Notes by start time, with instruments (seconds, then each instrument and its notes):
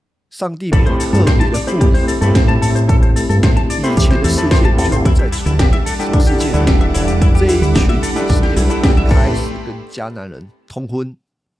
0.72 fingered electric bass A1, tine electric piano A3 C4 E4 G4 B5, clean electric guitar A4, kick, closed hi-hat, shaker
0.86 clean electric guitar C5, closed hi-hat
0.99 clean electric guitar A4, open hi-hat, shaker
1.13 fingered electric bass G2, clean electric guitar A4, shaker
1.27 fingered electric bass A2, clean electric guitar C5, kick, snare, closed hi-hat, shaker
1.40 clean electric guitar A5, closed hi-hat
1.54 clean electric guitar D5, open hi-hat, shaker
1.67 tine electric piano A3 C4 E4 G4 B5, clean electric guitar C5, closed hi-hat, shaker
1.80 clean electric guitar G4, kick, closed hi-hat, shaker
1.94 clean electric guitar C5, open hi-hat
2.08 clean electric guitar A4, open hi-hat, shaker
2.21 fingered electric bass G2, tine electric piano A3 C4 E4 G4 B5, clean electric guitar A4, closed hi-hat, shaker
2.35 fingered electric bass A2, clean electric guitar C5, kick, snare, closed hi-hat, shaker
2.48 clean electric guitar A5, closed hi-hat
2.62 fingered electric bass A2, clean electric guitar A4, open hi-hat, shaker
2.75 clean electric guitar C5, closed hi-hat, shaker
2.89 clean electric guitar A4, kick, closed hi-hat, shaker
3.02 fingered electric bass A1, clean electric guitar C5, closed hi-hat
3.16 clean electric guitar A4, open hi-hat, shaker
3.29 fingered electric bass G2, clean electric guitar A4, shaker
3.43 fingered electric bass A2, clean electric guitar C5, kick, snare, closed hi-hat, shaker
3.57 clean electric guitar A5, closed hi-hat
3.70 clean electric guitar D5, open hi-hat, shaker
3.83 tine electric piano A3 C4 E4 G4 B5, clean electric guitar C5, closed hi-hat, shaker
3.97 fingered electric bass E2, clean electric guitar G4, kick, closed hi-hat, shaker
4.11 clean electric guitar C5, snare, closed hi-hat
4.24 fingered electric bass E2, clean electric guitar A4, open hi-hat, shaker
4.37 tine electric piano A3 C4 E4 G4 B5, clean electric guitar A4, closed hi-hat, shaker
4.51 clean electric guitar C5, kick, snare, open hi-hat, shaker
4.65 fingered electric bass A1, clean electric guitar A5, closed hi-hat
4.78 fingered electric bass E2, clean electric guitar A4, open hi-hat, shaker
4.92 fingered electric bass A1, clean electric guitar C5, closed hi-hat, shaker
5.05 fingered electric bass E2, analog synth pad G3 F#5 A5 D6, clean electric guitar E4, kick, closed hi-hat, shaker
5.19 clean electric guitar G4, closed hi-hat
5.32 clean electric guitar E4, open hi-hat, shaker
5.46 fingered electric bass D2, clean electric guitar E4, shaker
5.59 fingered electric bass E1, clean electric guitar G4, kick, snare, closed hi-hat, shaker
5.73 clean electric guitar E5, closed hi-hat
5.86 clean electric guitar A4, open hi-hat, shaker
5.99 tine electric piano G3 D4 E4 A4 F#5, clean electric guitar G4, closed hi-hat, shaker
6.13 clean electric guitar D4, kick, closed hi-hat, shaker
6.27 clean electric guitar G4, open hi-hat
6.40 clean electric guitar E4, open hi-hat, shaker
6.53 fingered electric bass D2, tine electric piano G3 D4 E4 A4 F#5, clean electric guitar E4, closed hi-hat, shaker
6.67 fingered electric bass E1, clean electric guitar G4, kick, snare, closed hi-hat, shaker
6.81 clean electric guitar E5, closed hi-hat
6.94 fingered electric bass E1, clean electric guitar E4, open hi-hat, shaker
7.08 clean electric guitar G4, closed hi-hat, shaker
7.21 clean electric guitar E4, analog synth pad B5, kick, closed hi-hat, shaker
7.35 fingered electric bass E2, clean electric guitar G4, closed hi-hat
7.49 clean electric guitar E4, open hi-hat, shaker
7.62 fingered electric bass D2, clean electric guitar E4, shaker
7.76 fingered electric bass E1, clean electric guitar G4, kick, snare, closed hi-hat, shaker
7.89 clean electric guitar E5, closed hi-hat
8.03 clean electric guitar A4, open hi-hat, shaker
8.16 tine electric piano G3 D4 E4 A4 F#5, clean electric guitar G4, shaker
8.30 fingered electric bass B1, clean electric guitar D4, kick, closed hi-hat, shaker
8.43 clean electric guitar G4, snare, closed hi-hat
8.56 fingered electric bass B1, clean electric guitar E4, open hi-hat, shaker
8.69 tine electric piano G3 D4 E4 A4 F#5, clean electric guitar E4, closed hi-hat, shaker
8.83 clean electric guitar G4, kick, snare, open hi-hat, shaker
8.97 fingered electric bass B1, clean electric guitar E5, closed hi-hat
9.09 fingered electric bass A1, tine electric piano A3 C4 E4 G4 B4, analog synth pad A3 G4 B5 C6, clean electric guitar A4, kick, crash